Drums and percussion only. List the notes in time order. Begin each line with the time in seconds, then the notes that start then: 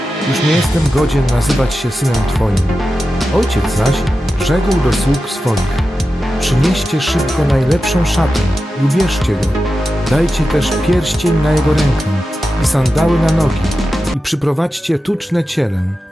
0.21 snare
0.33 high tom
0.55 mid tom
0.64 kick, crash
0.86 kick, closed hi-hat
0.97 shaker
1.29 closed hi-hat
1.50 snare, clap
1.71 closed hi-hat
2.05 shaker
2.14 open hi-hat
2.36 kick
2.57 kick, closed hi-hat
3.00 closed hi-hat
3.21 snare, clap
3.43 closed hi-hat
3.76 shaker
3.86 open hi-hat
4.07 kick
4.29 kick, closed hi-hat
4.40 shaker
4.71 closed hi-hat
4.93 snare, clap
5.14 closed hi-hat
5.47 shaker
5.57 open hi-hat
5.79 kick
6.00 kick, closed hi-hat
6.43 closed hi-hat
6.64 snare, clap
6.86 closed hi-hat
7.19 shaker
7.29 open hi-hat
7.50 kick
7.71 kick, closed hi-hat
7.83 shaker
8.14 closed hi-hat
8.36 snare, clap
8.57 closed hi-hat
8.90 shaker
9.00 open hi-hat
9.21 kick
9.43 kick, closed hi-hat
9.86 closed hi-hat
10.07 snare, clap
10.29 closed hi-hat
10.62 shaker
10.71 open hi-hat
10.93 kick
11.14 kick, closed hi-hat
11.26 shaker
11.57 closed hi-hat
11.79 snare, clap
12.00 closed hi-hat
12.33 shaker
12.43 open hi-hat
12.64 kick
12.86 kick, closed hi-hat
12.97 closed hi-hat, shaker
13.29 closed hi-hat
13.40 shaker
13.50 snare
13.64 snare
13.71 closed hi-hat
13.79 snare
13.93 snare
14.05 snare, shaker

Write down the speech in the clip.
Już nie jestem godzien nazywać się synem Twoim. Ojciec zaś rzekł do sług swoich: Przynieście szybko najlepszą szatę i ubierzcie go. Dajcie też pierścień na jego rękę i sandały na nogi i przyprowadźcie tuczne ciele.